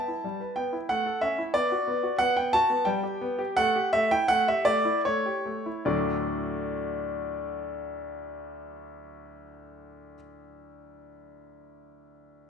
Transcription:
0.00 0.53 A5 medium
0.08 0.26 E4 soft
0.24 0.40 G3 medium
0.41 0.58 B4 soft
0.56 0.74 B3 medium
0.56 0.76 G5 medium
0.73 0.89 E4 medium
0.89 1.05 A3 medium
0.89 1.22 F#5 loud
1.06 1.23 A4 medium
1.21 1.39 C#4 medium
1.21 1.41 E5 loud
1.38 1.54 E4 medium
1.54 1.70 B3 medium
1.54 2.16 D5 loud
1.72 1.88 F#4 medium
1.88 2.05 B3 medium
2.03 2.21 F#4 medium
2.19 2.35 B3 medium
2.19 2.36 F#5 loud
2.37 2.54 B3 medium
2.37 2.53 G5 loud
2.53 2.71 F#4 medium
2.53 2.87 A5 loud
2.70 2.87 B3 medium
2.85 3.03 G3 medium
2.85 3.52 G5 loud
3.03 3.22 G4 medium
3.21 3.40 B3 medium
3.39 3.56 G4 medium
3.57 3.74 A3 medium
3.57 3.89 F#5 loud
3.76 3.94 G4 medium
3.93 4.12 A3 medium
3.93 4.11 E5 loud
4.11 4.30 E4 medium
4.11 4.29 G5 loud
4.28 4.47 A3 medium
4.28 4.47 F#5 loud
4.48 4.67 G4 medium
4.48 4.67 E5 loud
4.65 4.86 A3 medium
4.65 5.00 D5 loud
4.85 5.06 E4 medium
5.05 5.25 A3 medium
5.05 5.86 C#5 loud
5.26 5.47 G4 medium
5.46 5.67 A3 medium
5.66 5.86 E4 medium
5.85 10.14 D2 medium
5.85 10.14 A2 medium
5.85 10.14 F#3 medium
5.85 10.15 A3 medium
5.85 10.14 D4 medium
5.85 10.15 F#4 medium
5.85 10.14 D5 medium

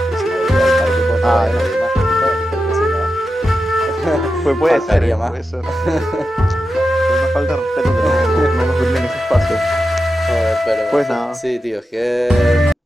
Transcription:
0.00 0.14 E2 medium
0.00 0.14 B4 medium
0.00 0.54 B4 medium
0.12 0.26 A4 medium
0.12 0.22 A4 medium
0.12 darbuka tek medium
0.20 0.28 G4 medium
0.26 1.43 A4 medium
0.26 0.50 A4 medium
0.31 darbuka ka medium
0.41 1.39 D5 medium
0.48 1.62 E2 medium
0.48 0.91 C5 medium
0.48 0.78 C5 loud
0.48 darbuka dum medium
0.78 0.89 C5 medium
0.85 0.92 B4 medium
0.85 1.61 B4 medium
0.85 darbuka tek medium
0.93 1.01 B4 medium
1.01 1.08 B4 medium
1.08 1.16 B4 soft
1.16 1.22 B4 medium
1.22 1.28 B4 soft
1.29 1.37 B4 medium
1.38 1.46 B4 medium
1.42 darbuka ka soft
1.46 1.65 B4 medium
1.59 1.73 C5 medium
1.59 1.67 C5 medium
1.59 darbuka ka soft
1.66 1.74 B4 medium
1.73 1.96 C5 medium
1.73 2.79 C5 medium
1.95 3.08 E2 medium
1.95 2.03 A4 medium
1.95 2.02 B4 medium
1.95 darbuka dum medium
2.01 2.54 A4 medium
2.01 2.10 A4 medium
2.11 2.18 A4 medium
2.18 2.25 A4 soft
2.26 2.34 A4 medium
2.34 2.40 A4 soft
2.41 2.69 A4 medium
2.52 3.78 G4 medium
2.52 2.73 G4 medium
2.69 3.42 A4 medium
2.69 3.29 A4 medium
2.69 darbuka tek medium
3.08 darbuka ka soft
3.26 3.45 B4 medium
3.26 darbuka ka soft
3.42 4.56 E2 medium
3.42 4.60 A4 medium
3.42 4.05 A4 medium
3.42 darbuka dum medium
3.81 darbuka tek medium
3.98 5.23 G4 medium
4.03 4.20 G4 medium
4.10 4.22 E4 soft
4.16 5.51 F4 medium
4.22 4.90 F4 medium
4.36 darbuka ka soft
4.55 darbuka ka soft
4.91 6.04 E2 medium
4.91 darbuka dum medium
5.63 5.93 B4 medium
5.63 6.03 B4 medium
5.63 darbuka tek medium
5.93 6.81 B4 soft
6.00 7.17 A4 medium
6.00 6.77 A4 medium
6.00 darbuka ka soft
6.21 darbuka ka soft
6.38 7.51 E2 medium
6.38 darbuka dum medium
6.75 7.55 C5 medium
6.75 7.52 C5 medium
6.75 darbuka tek medium
7.31 darbuka ka soft
7.49 7.91 B4 medium
7.49 7.89 B4 medium
7.85 8.98 E2 medium
7.85 8.52 C5 medium
7.85 8.26 C5 medium
7.85 darbuka dum medium
8.21 8.35 A4 medium
8.25 8.62 A4 medium
8.29 9.55 G4 medium
8.36 9.53 A4 medium
8.52 8.66 C5 soft
8.60 9.69 B4 medium
8.60 8.98 B4 medium
8.60 darbuka tek medium
8.97 9.09 E5 medium
8.97 11.56 E5 medium
8.97 darbuka ka soft
9.03 10.01 D5 medium
9.10 11.52 E5 medium
9.17 darbuka ka soft
9.34 10.47 E2 medium
9.34 darbuka dum medium
9.53 darbuka ka soft
9.72 darbuka tek medium
10.46 darbuka ka soft
12.30 12.72 E2 loud
12.30 12.72 D3 medium
12.30 12.72 D5 medium
12.30 riq medium
12.30 darbuka dum loud
12.34 12.72 D5 loud
12.49 riq soft
12.67 riq soft
12.67 darbuka tek medium

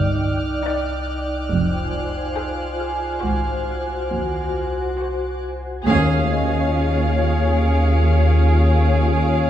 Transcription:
0.00 0.51 G1 medium
0.00 3.20 C2 medium
0.00 0.51 G2 medium
0.00 1.51 D#4 soft
0.00 1.51 D5 soft
0.00 1.51 G5 soft
0.00 5.39 D6 soft
0.00 4.52 F6 soft
0.00 5.38 F#6 soft
0.66 1.30 D#4 soft
0.66 1.30 D5 soft
1.50 2.19 F1 soft
1.50 2.20 F2 medium
1.50 3.25 F4 soft
1.50 5.86 C5 soft
1.50 5.85 G#5 soft
2.35 3.02 G#4 soft
2.35 3.02 C5 soft
2.80 5.43 G#4 soft
2.80 5.42 F6 soft
3.22 3.95 G#1 soft
3.22 5.82 C2 medium
3.22 3.95 G#2 soft
3.22 3.90 F#4 soft
3.22 3.89 C5 soft
3.27 5.87 F#4 soft
4.11 4.82 D#2 soft
4.99 5.65 F#4 soft
4.99 5.65 C5 soft
5.85 9.50 D#2 medium
5.85 9.50 C#4 soft
5.85 9.50 F4 medium
5.85 9.50 G#4 soft
5.85 9.50 C#5 soft
5.85 9.50 C#5 medium
5.85 9.50 F5 soft
5.85 9.50 G#5 medium
6.30 9.50 D#5 soft
6.72 9.50 D7 soft

